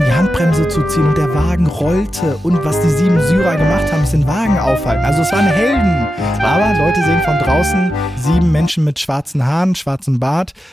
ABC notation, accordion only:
X:1
M:2/4
L:1/16
Q:1/4=138
K:none
V:1 name="Accordion"
[_A,CF]2 z [A,CF] z2 [A,C_A] z | [G,B,D]2 z [G,B,F] z2 [G,B,D] z | [G,B,D]2 z [G,B,D] z2 [G,B,F] z | [_A,C_E]2 z [A,CE] z2 [A,CE] z |
[B,DG]2 z [B,DG] z2 [B,DF] z | [C_EG]2 z [CEG] z2 [CEG] z | [B,DG]2 z [B,DF] z2 [B,DF] z | [C_E_A]2 z [CEG] z2 [CEA] z |
[B,DG]2 z [B,DG] z2 [B,DG] z | [B,DG]2 z [B,DF] z2 [B,DF] z |]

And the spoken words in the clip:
die Handbremse zu ziehen und der Wagen rollte und was die sieben Syrer gemacht haben, ist den Wagen aufhalten. Also es waren Helden. Aber Leute sehen von draußen sieben Menschen mit schwarzen Haaren, schwarzem Bart